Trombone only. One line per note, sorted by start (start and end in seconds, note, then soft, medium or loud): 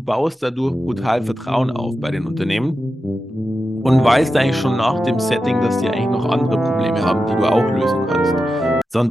3.84 4.12 C3 medium
4.10 4.36 D3 medium
4.36 4.62 E3 medium
4.63 4.75 G3 medium
4.89 5.14 F3 medium
5.15 5.41 A3 medium
5.41 5.80 B3 medium
5.81 5.96 A3 medium
5.94 6.20 G3 medium
6.21 6.47 D3 medium
6.47 7.02 E3 medium
7.00 7.54 A2 medium
7.54 8.06 C3 medium
8.08 8.62 D3 medium
8.60 8.82 C3 medium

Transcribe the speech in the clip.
baust dadurch brutal Vertrauen auf bei den Unternehmen und weißt eigentlich schon nach dem Setting, dass die eigentlich noch andere Probleme haben, die du auch lösen kannst. Sondern